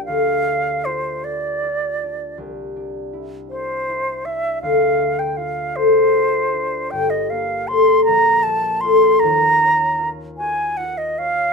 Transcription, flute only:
\new Staff \with { instrumentName = "Flute" } { \time 6/8 \key d \phrygian \tempo 4. = 52 f''4 c''8 d''4. | r4. c''4 e''8 | f''8. g''16 f''8 c''4. | g''16 ees''16 f''8 c'''8 bes''8 a''8 c'''8 |
bes''4~ bes''16 r16 aes''8 ges''16 ees''16 f''8 | }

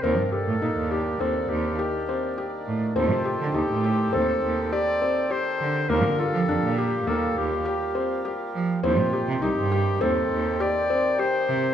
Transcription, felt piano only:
\new Staff \with { instrumentName = "Felt piano" } { \time 5/4 \key ees \lydian \tempo 4 = 102 c'8 g'8 ees'8 g'8 c'4 g'8 c'8 g'4 | c'8 g'8 ees'8 g'8 c'4 g'8 c'8 g'4 | bes8 f'8 d'8 g'8 bes4 g'8 c'8 g'4 | c'8 g'8 ees'8 g'8 c'4 g'8 c'8 g'4 | }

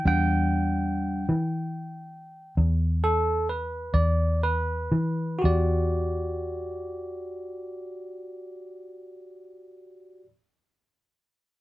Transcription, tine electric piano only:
\new Staff \with { instrumentName = "Tine electric piano" } { \time 12/8 \key e \minor \tempo 4. = 39 << { g''2. r8 a'8 b'8 d''8 b'4 | <fis' g' d''>1. | } \\ { <g d' fis''>4. r1 r8 | r1. | } >> }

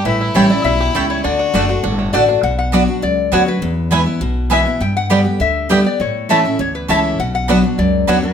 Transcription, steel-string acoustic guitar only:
\new Staff \with { instrumentName = "Steel-string acoustic guitar" } { \time 4/4 \key b \minor \tempo 4 = 202 << { r4 <e g cis' e'>8 <cis' e'>8 r2 | r4 <d a d' fis'>8 <d' fis'>8 r4 <d a d' fis'>8 <d' fis'>8 | r4 <fis b d' fis'>8 <d' fis'>8 r4 <fis b d' fis'>8 <d' fis'>8 | r4 <e gis b e'>8 <b e'>8 r4 <e gis b e'>8 <b e'>8 |
r4 <d g b g'>8 <b g'>8 r4 <d g b g'>8 <b g'>8 | r4 <e a cis' e'>8 <cis' e'>8 r4 <e a cis' e'>4 | r4 <fis b d' fis'>8 <d' fis'>8 r4 <fis b d' fis'>8 <d' fis'>8 | } \\ { a,2 b,4 cis4 | d2 a,2 | b,2 fis,2 | e,2 b,2 |
g,2 d2 | a,2 e,2 | b,2 fis,2 | } >> }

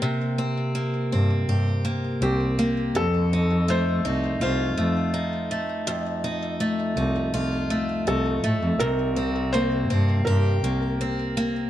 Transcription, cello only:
\new Staff \with { instrumentName = "Cello" } { \clef bass \time 4/4 \key c \dorian \tempo 4 = 82 r4. g,16 r16 g,16 r8. c,16 r8. | f,4. c,16 r16 c,16 r16 f,16 r4 r16 | r4. c,16 r16 c,16 r8. c,16 r16 a,16 f,16 | c,4. g,16 r16 g,16 r16 c,16 r4 r16 | }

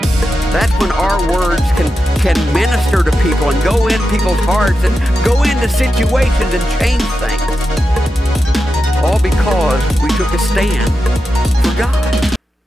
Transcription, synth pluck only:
\new Staff \with { instrumentName = "Synth pluck" } { \time 4/4 \key ees \minor \tempo 4 = 155 r4. r16 bes''16 des'''16 ees'''8 bes''16 bes''16 r8. | aes''16 r4. aes''16 r8 bes''16 ges''4 r16 | r4. r16 bes''16 des'''16 ees'''8 bes''16 bes''16 r8. | r4 r16 ais''16 ais''16 aes''16 aes''16 r8 dis''16 r16 dis''16 dis''8 |
r4. r16 bes''16 des'''16 ees'''8 bes''16 bes''16 r8. | aes''16 r4. aes''16 r8 bes''16 ges''4 r16 | r4. r16 bes''16 des'''16 ees'''8 bes''16 bes''16 r8. | r4 r16 ais''16 ais''16 aes''16 aes''16 r8 dis''16 r16 dis''16 dis''8 | }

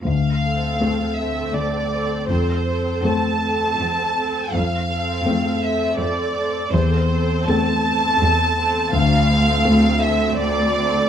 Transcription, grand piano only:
\new Staff \with { instrumentName = "Grand piano" } { \time 3/4 \key d \minor \tempo 4 = 82 d,4 <a c' a'>2 | f,4 <a c' a'>2 | f,4 <a c' a'>2 | e,4 <a c' a'>2 |
d,4 <a c' a'>2 | }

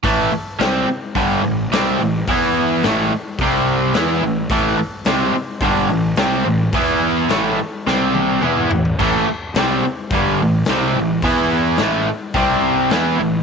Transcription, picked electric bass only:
\new Staff \with { instrumentName = "Picked electric bass" } { \clef bass \time 4/4 \key a \minor \tempo 4 = 107 a,,8 r8 c,8 r8 g,,8 a,,8 c,8 a,,8 | e,4 a,,8 r8 c,4 e,8 a,,8 | a,,8 r8 c,8 r8 g,,8 a,,8 c,8 a,,8 | e,4 a,,8 r8 c,4 e,8 a,,8 |
a,,8 r8 c,8 r8 g,,8 a,,8 c,8 a,,8 | e,4 a,,8 r8 c,4 e,8 a,,8 | }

